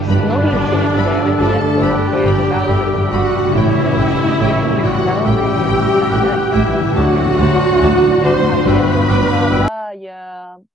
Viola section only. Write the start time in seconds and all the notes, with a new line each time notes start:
0.08 D4
1.39 A4
1.82 G4
3.11 F#4
3.54 E4
4.83 F#4
5.26 G4
6.54 E4
6.97 F#4
8.25 C5
8.66 B4